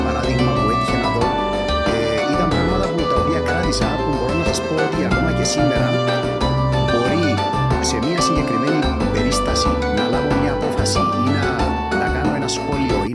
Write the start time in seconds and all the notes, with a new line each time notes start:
Already playing: D2 D3 A3 C4 F#4 C5 F#5
0.08 C5 D5 F#5, pandeiro
0.23 C2 E5, muted cavaquinho stroke, pandeiro
0.38 A3 C4 F#4 C5 D5 F#5, pandeiro
0.56 B1 A2 E5, pandeiro
0.73 C5 D5 F#5, pandeiro
0.88 A1 A3 C4 D4 F#4 C5 D5 F#5, pandeiro
1.03 C5 D5 F#5 B5, pandeiro
1.21 G1 G3 D4 F#4 G4 B4 D5 A5, pandeiro
1.38 D4 F#4 G4 B4 D5, pandeiro
1.53 muted cavaquinho stroke, pandeiro
1.68 D2 G4 B4 D5 G5, pandeiro
1.86 D2 D3 D4 F#4 G4 B4, pandeiro
2.03 pandeiro
2.17 D4 F#4 G4 B4 D5 F#5, pandeiro
2.33 F#1 G4 B4 D5, pandeiro
2.50 E1 E3 D4 E4 G#4 B4 D5 E5, pandeiro
2.68 G#4 B4 D5, pandeiro
2.83 D4 G#4 B4 E5, muted cavaquinho stroke, pandeiro
2.97 E2 G#4 B4 D5, pandeiro
3.16 E2 B2, pandeiro
3.32 D4 G#4 B4 D5, pandeiro
3.47 E4 G#4 B4 D5 F#5, pandeiro
3.63 G#1 E4 G4 G#4 B4 C5 D5 B5, pandeiro
3.80 A1 A3 G4 C5 E5 A5, pandeiro
3.98 E4 G4 C5 E5 A5, pandeiro
4.13 muted cavaquinho stroke, pandeiro
4.28 E2 C5 E5 A5, pandeiro
4.46 E2 E3 E4 G4 C5 E5 A5, pandeiro
4.63 pandeiro
4.77 E4 G4 C5 E5 F#5 A5, pandeiro
4.92 F#2 C5 E5 A5, pandeiro
5.10 B1 B3 D4 F4 G4 B4 D5 F5, pandeiro
5.27 G4 B4 F5, pandeiro
5.42 F4 G4 D5, muted cavaquinho stroke, pandeiro
5.58 B2 G4 B4 F5, pandeiro
5.75 B2 B3, pandeiro
5.93 F4 G4 B4 D5 F5, pandeiro
6.07 D4 G4 B4 F5 G5, pandeiro
6.22 B1 D#4 G4 B4 D5 F5, pandeiro
6.40 C2 C4 D#4 G4 C5 D5 B5, pandeiro
6.57 G4 C5 D5, pandeiro
6.72 D#4 G4 D5 A5, muted cavaquinho stroke, pandeiro
6.88 G2 G4 C5 D5 G5, pandeiro
7.05 G2 G3 D#4 G4 C5 D5, pandeiro
7.22 D#4 G4 D5 F#5, pandeiro
7.37 D#4 G4 C5 D5 A5, pandeiro
7.53 C2 G4 C5 D5, pandeiro
7.70 D2 D3 C4 D4 F#4 A4 C5 D5 F#5, pandeiro
7.87 C5 D5 F#5, pandeiro
8.02 E5, muted cavaquinho stroke, pandeiro
8.18 D3 C4 F#4 A4 C5 D5 F#5, pandeiro
8.35 D3 A3, pandeiro
8.52 C5 D5 F#5, pandeiro
8.67 C4 D4 F#4 A4 C5 D5 F#5, pandeiro
8.82 D2 C5 D5 F#5 G5, pandeiro
9.00 G1 G3 B3 D4 A4 B4 G5, pandeiro
9.17 B3 D4 A4 B4 E5 G5, pandeiro
9.32 D5, muted cavaquinho stroke, pandeiro
9.47 D2 A4 B4 G5, pandeiro
9.65 D2 D3 B3 D4 A4 B4 G5, pandeiro
9.82 F#5, pandeiro
9.97 B3 D4 A4 B4 G5, pandeiro
10.13 D2 A4 B4 G5, pandeiro
10.30 G1 G3 B3 D4 A4 B4 G5, pandeiro
10.47 A4 G5, pandeiro
10.62 B3 D4 A4, muted cavaquinho stroke, pandeiro
10.77 G2 A4 B4 G5, pandeiro
10.95 G2 D3 G4 D5, pandeiro
11.12 B3 D4 A4 B4 D5 G5, pandeiro
11.26 D4 A4 B4 E5 G5, pandeiro
11.42 C#2 C#4 F#4 A4 B4 F#5 G5, pandeiro
11.59 D2 D3 F#4 A5, pandeiro
11.76 pandeiro
11.91 C#4 F#4 A4 F#5, pandeiro
12.07 D2, pandeiro
12.24 A1 A3 A4, pandeiro
12.41 C#4 F#4 A4, pandeiro
12.57 pandeiro
12.72 D2 C#4 F#4 A4, pandeiro
12.89 A1 D3 C#4 F#4 A4 E5, pandeiro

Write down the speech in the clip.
παράδειγμα που έτυχε να δω. Ε, ήταν πράγματα που, τα οποία κράτησα, που μπορώ να σας πω ότι ακόμα και σήμερα μπορεί σε μια συγκεκριμένη περίσταση να λάβω μια απόφαση ή να, να κάνω ένα σχόλιο ή